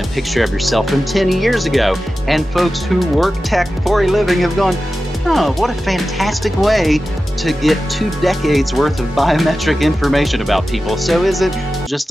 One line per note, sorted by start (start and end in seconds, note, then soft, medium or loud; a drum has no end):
0.04 0.24 F#1 loud
0.04 11.87 F#3 medium
0.04 11.87 F#4 medium
0.04 11.87 A4 medium
0.04 3.43 C#5 medium
0.04 kick loud
0.04 closed hi-hat medium
0.04 crash loud
0.25 0.35 A1 loud
0.25 closed hi-hat medium
0.37 0.45 F#2 loud
0.37 kick loud
0.46 0.87 F#1 loud
0.46 closed hi-hat medium
0.68 cross-stick medium
0.68 open hi-hat medium
0.89 1.20 F#1 medium
0.89 snare loud
0.89 clap medium
0.89 closed hi-hat medium
1.10 cross-stick medium
1.10 closed hi-hat medium
1.22 1.84 F#1 loud
1.31 closed hi-hat medium
1.53 open hi-hat medium
1.64 closed hi-hat soft
1.74 kick loud
1.74 closed hi-hat medium
1.95 snare medium
1.95 closed hi-hat medium
2.07 2.15 F#2 loud
2.07 kick loud
2.16 2.79 F#1 loud
2.16 closed hi-hat medium
2.38 kick medium
2.38 cross-stick medium
2.38 open hi-hat medium
2.59 snare loud
2.59 clap loud
2.59 closed hi-hat medium
2.80 3.21 C#2 loud
2.80 closed hi-hat medium
2.92 cross-stick medium
3.02 cross-stick medium
3.02 closed hi-hat medium
3.13 kick loud
3.23 3.43 A1 loud
3.23 open hi-hat medium
3.35 closed hi-hat soft
3.44 3.64 F#1 loud
3.44 6.84 B4 medium
3.44 kick loud
3.44 closed hi-hat medium
3.66 3.75 A1 loud
3.66 closed hi-hat medium
3.77 3.85 F#2 loud
3.77 kick loud
3.87 4.28 F#1 loud
3.87 closed hi-hat medium
4.08 cross-stick medium
4.08 open hi-hat medium
4.29 4.60 F#1 loud
4.29 snare loud
4.29 clap loud
4.29 closed hi-hat medium
4.51 cross-stick medium
4.51 closed hi-hat medium
4.62 5.24 F#1 loud
4.72 closed hi-hat medium
4.93 open hi-hat medium
5.05 closed hi-hat soft
5.14 kick loud
5.14 closed hi-hat medium
5.36 snare medium
5.36 closed hi-hat medium
5.47 5.55 F#2 medium
5.47 kick loud
5.57 5.98 G#1 loud
5.57 closed hi-hat medium
5.78 kick medium
5.78 cross-stick medium
5.78 open hi-hat medium
6.00 6.31 F#1 medium
6.00 snare loud
6.00 clap medium
6.00 closed hi-hat medium
6.21 closed hi-hat soft
6.32 6.73 F#2 loud
6.32 kick medium
6.32 cross-stick medium
6.42 cross-stick medium
6.42 closed hi-hat medium
6.54 kick loud
6.63 open hi-hat loud
6.75 6.83 F#1 loud
6.75 closed hi-hat soft
6.85 7.04 F#1 loud
6.85 10.24 C#5 medium
6.85 kick loud
6.85 closed hi-hat medium
7.06 7.16 A1 medium
7.06 closed hi-hat medium
7.17 7.26 F#2 medium
7.17 kick loud
7.27 7.68 F#1 medium
7.27 closed hi-hat medium
7.49 cross-stick medium
7.49 open hi-hat medium
7.70 8.01 F#1 loud
7.70 snare loud
7.70 clap medium
7.70 closed hi-hat medium
7.91 cross-stick medium
7.91 closed hi-hat medium
8.03 8.65 F#1 loud
8.12 closed hi-hat medium
8.34 open hi-hat medium
8.45 closed hi-hat soft
8.55 kick loud
8.55 closed hi-hat medium
8.76 snare medium
8.76 closed hi-hat medium
8.88 8.96 F#2 medium
8.88 kick medium
8.97 9.60 F#1 loud
8.97 closed hi-hat medium
9.19 kick medium
9.19 cross-stick medium
9.19 open hi-hat medium
9.40 snare loud
9.40 clap medium
9.40 closed hi-hat medium
9.61 10.02 C#2 loud
9.61 closed hi-hat medium
9.73 cross-stick medium
9.83 cross-stick medium
9.83 closed hi-hat medium
9.94 kick loud
10.04 10.24 A1 loud
10.04 open hi-hat loud
10.15 closed hi-hat soft
10.25 10.45 F#1 loud
10.25 11.87 F#5 medium
10.25 kick loud
10.25 closed hi-hat medium
10.46 10.56 A1 medium
10.46 closed hi-hat medium
10.58 10.66 F#2 loud
10.58 kick medium
10.68 11.09 F#1 medium
10.68 closed hi-hat medium
10.89 cross-stick medium
10.89 open hi-hat medium
11.10 11.41 F#1 loud
11.10 snare loud
11.10 clap medium
11.10 closed hi-hat medium
11.31 cross-stick medium
11.31 closed hi-hat medium
11.43 11.87 F#1 loud
11.53 closed hi-hat medium
11.74 open hi-hat loud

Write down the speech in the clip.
a picture of yourself from 10 years ago. And folks who work tech for a living have gone, huh, what a fantastic way to get two decades worth of biometric information about people. So is it just